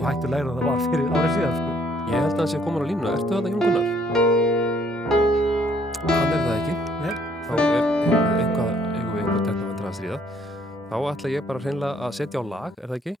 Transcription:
0.00 E2 G4 D5 F#5
0.06 B5
0.61 B3
1.09 E2 G4 D5
1.13 E4 F#5 B5
2.07 G2 A#4 D5
2.11 D4 F5 A5
3.03 A#2 G#4 C#5
3.07 F5 C6
3.61 F4
4.09 A#2 G#4 C#5
4.14 A#4 F5 C6
5.05 C#2 B4
5.10 G#4 E5 D#6
6.03 E2 G4 D5
6.07 E4 F#5 E6
7.08 G6 D7
7.58 D4
8.06 F2 G4 C5
8.10 A3 F5 D#6
9.21 G2 G4 B4
9.25 G3 E5 D6

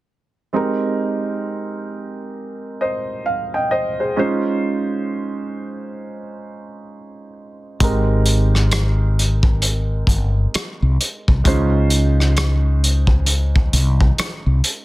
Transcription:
0.53 G#3 C4 D#4 G4 A#4
2.81 C5 D#5
3.26 F5
3.54 D#5 G5
3.71 C5 D#5
4.00 G#4 C5
4.16 G#3 C#4 D#4 F4 C5
7.80 G#1 G#3 C4 D#4 G4 A#4, kick, closed hi-hat
8.26 closed hi-hat
8.55 cross-stick
8.71 cross-stick, closed hi-hat
9.19 closed hi-hat
9.43 kick
9.62 closed hi-hat
10.07 G1, kick, closed hi-hat
10.54 muted fretless electric bass stroke, cross-stick, closed hi-hat
10.82 C2
11.01 closed hi-hat
11.28 C2, kick
11.44 C#2 G#3 C#4 D#4 F4 C5, kick, closed hi-hat
11.90 closed hi-hat
12.20 cross-stick
12.37 cross-stick, closed hi-hat
12.84 closed hi-hat
13.07 kick
13.26 closed hi-hat
13.56 kick
13.73 C2, closed hi-hat
14.01 kick
14.18 muted fretless electric bass stroke, cross-stick, closed hi-hat
14.46 C2
14.64 closed hi-hat

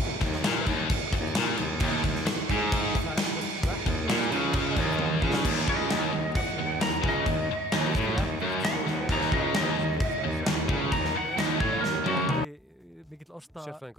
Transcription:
0.21 D#2, kick, snare, crash
0.33 snare
0.44 A#2, snare, crash
0.66 D#2, kick, crash
0.90 D#2, muted distorted electric guitar stroke, kick, crash
1.12 D#2, kick, crash
1.35 A#2, snare, crash
1.57 D#2, crash
1.80 D#2, kick, crash
2.04 D#2, kick, crash
2.15 snare
2.26 D#2, muted distorted electric guitar stroke, muted overdriven electric guitar stroke, snare, crash
2.49 G#2, kick, crash
2.72 kick, crash
2.95 kick, crash
3.17 snare, crash
3.41 crash
3.63 kick, crash
3.86 D#2, kick, crash
4.08 A#2, snare, crash
4.32 C#2 C#3, crash
4.53 kick, crash
4.76 D#2, kick, crash
4.99 high tom
5.22 C#2 C#3, kick
5.34 snare
5.45 D#2, kick, crash
5.57 snare
5.67 C#2 C#3 D#5, kick
5.89 D#2, snare, crash
6.12 D#2
6.35 F#5, kick, crash
6.59 D#2
6.81 D#2 A#5, snare, crash
7.02 C#2 C#3, kick
7.08 D#5
7.26 D#2, kick, crash
7.50 D#2, muted overdriven electric guitar stroke, muted distorted electric guitar stroke
7.72 D#2, snare, crash
7.95 A2, kick
8.18 D#2, kick, crash
8.40 F#2
8.64 D#2 F#5, snare, crash
8.87 D#2, snare
9.09 D#2 A#5, kick, crash
9.21 snare
9.32 C#2 C#3 D#5, kick
9.54 D#2 D#5, snare, crash
9.78 D#2
10.00 kick, crash
10.24 D#2
10.46 D#2, snare, crash
10.69 C#2 C#3, kick
10.92 D#2 A#5, kick, crash
11.05 snare
11.15 D#2 F#5, muted overdriven electric guitar stroke, muted distorted electric guitar stroke
11.38 D#2 D#5, snare, crash
11.60 A2 C#5, kick
11.81 D#2 A#4, snare
12.04 F#2 F#4, high tom
12.17 high tom
12.27 D#2 D#4, mid tom

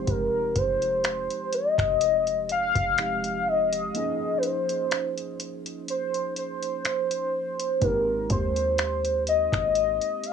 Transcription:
Already playing: F3 G#3 C4 D#4 G4 C5
0.07 F1 A#4, kick, closed hi-hat
0.55 F1 C5, kick, closed hi-hat
0.82 closed hi-hat
1.04 finger snap, closed hi-hat
1.30 closed hi-hat
1.52 D#5, closed hi-hat
1.78 F1, finger snap, kick, closed hi-hat
2.01 closed hi-hat
2.27 closed hi-hat
2.49 F5, closed hi-hat
2.75 F1, kick, closed hi-hat
2.98 F3 G#3 C4 D#4 G4, finger snap, closed hi-hat
3.24 closed hi-hat
3.48 D#5
3.73 closed hi-hat
3.94 F3 A#3 C#4 D#4 G#4, closed hi-hat
4.38 B4
4.43 C5, closed hi-hat
4.69 closed hi-hat
4.91 finger snap, closed hi-hat
5.18 closed hi-hat
5.40 closed hi-hat
5.66 closed hi-hat
5.88 C5, closed hi-hat
6.14 closed hi-hat
6.37 C5, closed hi-hat
6.63 closed hi-hat
6.85 finger snap, closed hi-hat
7.11 closed hi-hat
7.60 closed hi-hat
7.81 G#1 G#3 A#3 B3 D#4 G4 A#4, kick, closed hi-hat
7.89 C4
8.30 D#2 C5, kick, closed hi-hat
8.56 closed hi-hat
8.78 finger snap, closed hi-hat
9.05 closed hi-hat
9.27 D#5, closed hi-hat
9.52 G#1, finger snap, kick, closed hi-hat
9.75 closed hi-hat
10.01 closed hi-hat
10.23 F5, closed hi-hat

